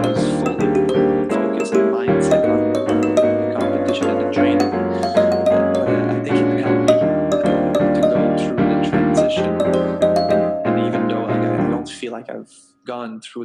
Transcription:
0.04 C5
0.16 D#2 G3 A#3 D4 F4
0.46 A#4
0.58 D#2 G3 A#3 D4 G4 G#4
0.75 G4
0.89 C5
0.94 D#2 G3 A#3 D4 G4
1.29 G#3 A#3 C#4 E4 A#4
1.60 A#4
1.72 G#3 A#3 C#4 E4 G4
2.07 D#2 G3 A#3 C#4 F4
2.31 D#5
2.43 G#2 A#3 B3 D#4 F#4
2.75 C#5
2.86 G#2 A#3 B3 D#4 F#4 B4
3.03 A#4
3.17 D#5
3.22 G#2 A#3 B3 D#4 F#4
3.58 G2 B3 C#4 D4 F4 C#5
3.89 C#5
4.01 G2 B3 C#4 D4 F4 A4
4.36 G2 B3 C#4 D4 F4
4.60 F#5
4.72 F#2 G#3 A#3 C#4 F4
5.03 F5
5.14 F#2 G#3 A#3 C#4 F4 D#5
5.32 F#5
5.46 F#2 D#5
5.50 G#3 A#3 C#4 G#4
5.75 C#5
5.86 A#2 G#3 C#4 D4 F#4
6.29 A#2 G#3 C#4 D4 F#4
6.65 A#2 G#3 C#4 D4 F#4
6.88 D#5
7.01 D#2 G3 A#3 D4 F4
7.32 D5
7.43 D#2 G3 A#3 D4 F4 C5
7.75 D5
7.79 D#2 G3 A#3 D4 F4
8.03 D#5
8.15 D#2 G3 A#3 D4 F4
8.58 D#2 G3 A#3 D4 F4
8.93 D#2 G3 A#3 D4 F4
9.17 D#5
9.36 F2 G#3 C4 D#4 G4
9.60 D5
9.65 F2 G#3 C4 D#4 G4
9.74 C5
10.00 F2 G#3 C4 D#4 G4 D#5
10.16 F5
10.29 F2 G#3 C4 D#4 G4 D#5
10.65 A#2 G#3 C4 D#4 F4
10.93 A#2 G#3 C4 D#4 F4
11.28 A#2 G#3 C4 D#4 F4
11.58 D#2 G3 A#3 D4 F4

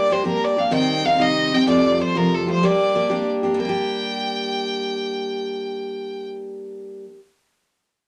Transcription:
Already playing: G4 D5
0.10 G3 A#3 D4 G4 C5
0.24 G3 A#3 D4 G4 A#4
0.44 D5
0.57 A#3 D4 G4 F5
0.71 C3 D#3 G3 C4 D#4 G5
1.04 D#3 G3 C4 D#4 F5
1.18 C3 D#3 G3 C4 D#4 D#5
1.52 G3 C4 D#4 G5
1.67 F2 C3 F3 G3 A3 F4 D5
1.97 F3 G3 A3 F4 D5
2.01 C5
2.15 F2 C3 F3 G3 A3 F4 A#4
2.35 A4
2.47 F3 G3 A3 F4
2.51 C5
2.63 G3 A#3 D4 G4 D5
2.95 G3 A#3 D4 G4
3.10 G3 A#3 D4 G4
3.43 A#3 D4 G4
3.54 G3
3.59 A#3 G5
3.65 D4 G4

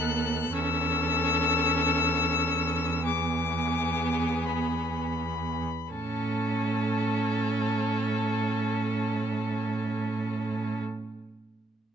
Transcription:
Already playing: D#2 B3 A4 F#6
0.53 E2 C#4 A4 E6
3.05 B3 G#4 D6
4.46 B5
5.92 A2 C#4 A4 A5

